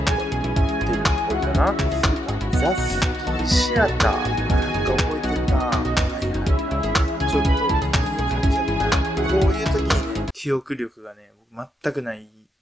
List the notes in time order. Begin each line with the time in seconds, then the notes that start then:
Already playing: E3 G#3 C#4 E4 G#4 E5
0.07 B1 G#4 C#5 G#5, kick, clap, closed hi-hat
0.20 closed hi-hat
0.32 B1 G#4, closed hi-hat
0.44 B1 E4, closed hi-hat
0.56 G#1 C#4 E4 F#4 G#4 E5 G#5, kick, closed hi-hat
0.69 closed hi-hat
0.81 G#1 E4, closed hi-hat
0.93 G#1 G#4, closed hi-hat
1.05 C#2 G#4 C#5 G#5, kick, clap, closed hi-hat
1.18 closed hi-hat
1.30 C#2 C#4 E4 F#4 G#4 E5 F#5, closed hi-hat
1.42 C#2 E4, closed hi-hat
1.55 G#1 C#4 E4 E5, kick, closed hi-hat
1.67 closed hi-hat
1.79 C#2 E4, kick, clap, closed hi-hat
1.92 C#2 G#4, closed hi-hat
2.04 G#1 C#5, kick, clap, closed hi-hat
2.16 closed hi-hat
2.28 G#1 G#4, closed hi-hat
2.41 G#1 E4, closed hi-hat
2.53 B1 D#3 F#3 B3 D#4 F#4 D#5 F#5, kick, closed hi-hat
2.65 closed hi-hat
2.78 B1 D#4, closed hi-hat
2.90 F#1 F#4, closed hi-hat
3.02 B1 B4, kick, clap, closed hi-hat
3.15 closed hi-hat
3.27 B1 B3 D#4 F#4 A4 D#5 A5, closed hi-hat
3.39 B1 D#4, closed hi-hat
3.51 B1 B3 B4 B5, kick, closed hi-hat
3.64 closed hi-hat
3.76 B1 D#4 A4 A5, kick, closed hi-hat
3.88 B1 F#4, closed hi-hat
4.01 A1 G#4 B4 G#5, kick, clap, closed hi-hat
4.13 closed hi-hat
4.25 A1 F#4, closed hi-hat
4.37 A1 D#4, closed hi-hat
4.50 F#1 B3 C#4 D#4 F#4 G#4 D#5 G#5, kick, closed hi-hat
4.62 closed hi-hat
4.74 F#1 D#4, closed hi-hat
4.87 F#1 F#4, closed hi-hat
4.99 B1 B4, kick, clap, closed hi-hat
5.11 closed hi-hat
5.24 B1 B3 D#4 F#4 D#5 F#5, closed hi-hat
5.36 B1 D#4, closed hi-hat
5.48 F#1 B3 D#4 D#5, kick, closed hi-hat
5.60 closed hi-hat
5.73 B1 D#4, kick, clap, closed hi-hat
5.85 B1 F#4, closed hi-hat
5.97 F#1 B4, kick, clap, closed hi-hat
6.10 closed hi-hat
6.22 F#1 B3 D#4 F#4 D#5, closed hi-hat
6.34 F#1 D#4, closed hi-hat
6.46 C#2 E3 G#3 C#4 E4 G#4 E5, kick, closed hi-hat
6.59 closed hi-hat
6.71 C#2 E4, closed hi-hat
6.83 G#1 G#4, closed hi-hat
6.96 C#2 C#5, kick, clap, closed hi-hat
7.08 closed hi-hat
7.20 C#2 C#4 E4 G#4 E5 G#5, closed hi-hat
7.33 C#2 E4, closed hi-hat
7.45 C#2 C#4 B4 B5, kick, closed hi-hat
7.57 closed hi-hat
7.69 C#2 E4 A4 A5, kick, closed hi-hat
7.82 C#2 G#4, closed hi-hat
7.94 B1 G#4 C#5 G#5, kick, clap, closed hi-hat
8.06 closed hi-hat
8.19 B1 G#4 G#5, closed hi-hat
8.31 B1 E4, closed hi-hat
8.43 G#1 C#4 E4 G#4 E5 G#5, kick, closed hi-hat
8.56 closed hi-hat
8.68 G#1 E4, closed hi-hat
8.80 G#1 G#4, closed hi-hat
8.92 C#2 C#5, kick, clap, closed hi-hat
9.05 closed hi-hat
9.17 C#2 C#4 E4 F#4 G#4 E5 F#5, closed hi-hat
9.29 C#2 E4, closed hi-hat
9.42 G#1 C#4 E4 E5, kick, closed hi-hat
9.54 closed hi-hat
9.66 C#2 E4, kick, clap, closed hi-hat
9.79 C#2 G#4, closed hi-hat
9.91 G#1 C#5, kick, clap, closed hi-hat
10.03 closed hi-hat
10.15 G#1 G#4, closed hi-hat
10.28 G#1, closed hi-hat